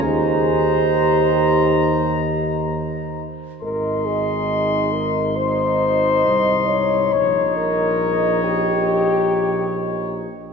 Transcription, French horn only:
\new Staff \with { instrumentName = "French horn" } { \time 4/4 \key ees \mixolydian \tempo 4 = 68 aes'4 g'2 r4 | bes'8 aes'4 bes'8 c''4. des''8~ | des''8 bes'4 g'2 r8 | }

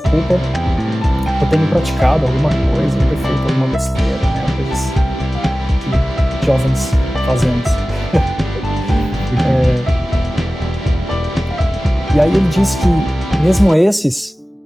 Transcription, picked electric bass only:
\new Staff \with { instrumentName = "Picked electric bass" } { \clef bass \time 4/4 \key c \major \tempo 4 = 122 c,8 c,8 e,8 a,8 c,8 c,8 g,8 c,8 | c,8 c,8 c,8 c,8 c,8 c,8 c8 c,8 | c,8 a,,8 c,8 c,8 c,8 c,8 c,4 | c,8 c,8 c,8 c,8 c,8 c,8 f,,8 g,,8 |
g,,8 f,,8 g,,8 g,,8 g,,8 g,,8 ees,4 | e,,8 e,,8 e,,8 e,,8 e,,8 e,,8 e,,8 e,,8 | c,8 a,,8 c,8 c,8 c,8 c,8 c,4 | }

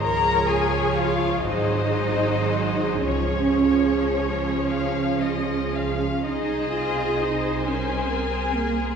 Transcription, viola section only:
\new Staff \with { instrumentName = "Viola section" } { \time 6/8 \key des \major \tempo 4. = 41 << { aes'4. aes'4. | aes'2. | c''2. | } \\ { f4. ges4. | f2. | aes'4. bes'4. | } >> }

